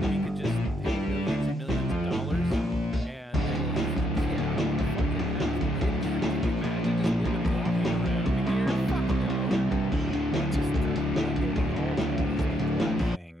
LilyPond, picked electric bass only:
\new Staff \with { instrumentName = "Picked electric bass" } { \clef bass \time 4/4 \key g \major \tempo 4 = 146 g,,8 g,,8 bes,,8 g,,8 g,4 d,8 r8 | c,8 f,8 g,,8 f,,8 bes,,4 r4 | d,,8 d,,8 d,,8 d,,8 d,,8 d,,8 d,,4 | d,,8 d,,8 d,,8 d,,8 d,,8 d,,8 d,,8 bes,,8 |
bes,,8 bes,,8 bes,,8 bes,,8 bes,,8 bes,,8 bes,,4 | c,8 c,8 c,8 c,8 c,8 c,8 c,8 g,8 | d,,8 d,,8 d,,8 d,,8 d,,8 d,,8 d,,4 | d,,8 d,,8 d,,8 d,,8 d,,8 d,,8 a,,8 bes,,8 | }